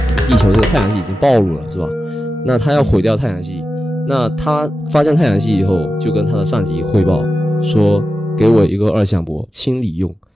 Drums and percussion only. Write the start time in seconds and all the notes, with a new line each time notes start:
0.09 closed hi-hat
0.18 finger snap, kick
0.32 kick, closed hi-hat
0.37 kick, cross-stick, closed hi-hat
0.54 kick, closed hi-hat
0.59 cross-stick
0.63 snare
0.77 cross-stick, closed hi-hat
0.79 cross-stick
0.81 cross-stick, closed hi-hat
0.91 closed hi-hat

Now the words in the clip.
地球这个太阳系已经暴露了，是吧？那他要毁掉太阳系，那他发现太阳系以后，就跟他的上级汇报说：“给我一个二向箔，清理用，